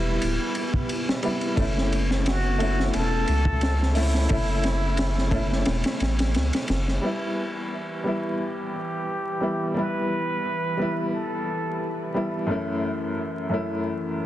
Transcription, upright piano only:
0.00 1.23 G3 medium
0.00 1.24 B3 medium
0.00 1.25 E4 medium
1.23 1.53 G3 medium
1.23 1.54 B3 medium
1.23 1.55 E4 medium
1.56 2.55 A3 medium
1.56 2.56 C#4 medium
1.60 2.57 E4 medium
2.58 3.92 A3 medium
2.58 3.93 C#4 medium
2.63 3.94 E4 medium
3.95 4.26 A3 medium
3.95 4.26 C#4 medium
3.95 4.27 E4 medium
4.28 5.28 A3 medium
4.28 5.29 C#4 medium
4.33 5.30 E4 medium
5.31 6.64 A3 medium
5.31 6.65 C#4 medium
5.35 6.66 E4 medium
7.01 8.01 G3 medium
7.01 8.02 B3 medium
7.06 8.03 E4 medium
8.04 9.37 G3 medium
8.04 9.38 B3 medium
8.08 9.39 E4 medium
9.41 9.71 G3 medium
9.41 9.72 B3 medium
9.41 9.73 E4 medium
9.74 10.73 G3 medium
9.74 10.74 B3 medium
9.79 10.76 E4 medium
10.77 12.10 G3 medium
10.77 12.11 B3 medium
10.81 12.12 E4 medium
12.14 12.45 G3 medium
12.14 12.45 B3 medium
12.14 12.46 E4 medium
12.47 13.46 F#2 medium
12.47 13.47 A3 medium
12.47 13.47 C#4 medium
12.51 13.48 E4 medium
13.49 14.26 F#2 medium
13.49 14.26 A3 medium
13.49 14.26 C#4 medium
13.53 14.26 E4 medium

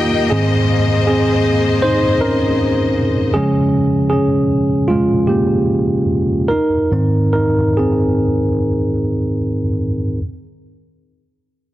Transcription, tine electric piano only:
0.00 0.33 A#3 soft
0.00 0.33 D#4 medium
0.00 0.33 F4 medium
0.00 0.33 G4 medium
0.00 0.33 A#4 medium
0.30 3.31 G#2 soft
0.30 3.31 D#3 soft
0.30 1.04 C4 medium
0.30 1.06 G#4 medium
1.07 1.80 C4 soft
1.07 1.85 G#4 medium
1.82 2.01 D#4 medium
1.82 2.00 C5 medium
2.21 2.94 C#4 soft
2.21 2.93 A#4 medium
3.34 4.46 C#3 soft
3.34 4.46 F3 soft
3.34 4.46 G#3 soft
3.34 4.08 C#4 medium
3.34 4.08 G#4 medium
4.10 4.85 C#4 medium
4.10 4.90 G#4 medium
4.88 5.08 G#3 soft
4.88 5.06 F4 medium
5.27 6.05 A#3 soft
5.27 6.04 G4 medium
6.48 7.31 D#4 medium
6.48 7.30 A#4 medium
6.91 8.20 G#2 soft
6.91 8.20 D#3 soft
6.91 7.78 C4 soft
7.33 7.55 D#4 soft
7.33 7.53 A#4 medium
7.77 9.64 C4 soft
7.77 9.63 G#4 medium

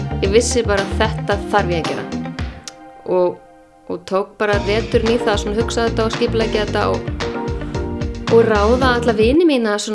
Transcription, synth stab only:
0.24 0.54 G3 medium
0.24 0.55 C4 medium
0.24 0.55 D#4 medium
0.24 0.55 F4 loud
0.78 1.08 G3 medium
0.78 1.08 C4 medium
0.78 1.08 D#4 medium
0.78 1.08 F4 loud
1.32 1.62 G3 medium
1.32 1.62 C4 medium
1.32 1.62 D#4 medium
1.32 1.62 F4 loud
1.85 2.15 G3 medium
1.85 2.15 C4 medium
1.85 2.15 D#4 medium
1.85 2.15 G4 loud
4.53 4.83 A#3 loud
4.53 4.83 D4 medium
4.53 4.83 F4 medium
4.53 4.83 G#4 medium
4.53 4.83 A#4 loud
5.06 5.14 A#3 medium
5.06 5.14 D4 medium
5.06 5.14 F4 medium
5.06 5.14 G#4 medium
5.06 5.14 A#4 loud
5.20 5.42 A#3 loud
5.20 5.43 D4 medium
5.20 5.43 F4 medium
5.20 5.43 G#4 medium
5.20 5.43 A#4 loud
5.60 6.20 A#3 loud
5.60 6.20 D4 medium
5.60 6.20 F4 medium
5.60 6.20 G#4 medium
5.60 6.20 A#4 loud
6.40 7.05 A#3 medium
6.40 7.05 D4 medium
6.40 7.05 F4 medium
6.40 7.05 G4 medium
6.40 7.05 A#4 loud
7.21 7.28 A#3 medium
7.21 7.28 D4 medium
7.21 7.29 F4 medium
7.21 7.29 G4 medium
7.21 7.29 A#4 loud
7.34 7.57 A#3 medium
7.34 7.57 D4 medium
7.34 7.57 F4 medium
7.34 7.57 G4 medium
7.34 7.57 A#4 loud
7.74 8.35 A#3 loud
7.74 8.35 D4 medium
7.74 8.35 F4 medium
7.74 8.35 G4 medium
7.74 8.35 A#4 loud
8.82 9.12 C4 loud
8.82 9.12 D#4 medium
8.82 9.12 F4 medium
8.82 9.12 G4 loud
8.82 9.12 A#4 loud

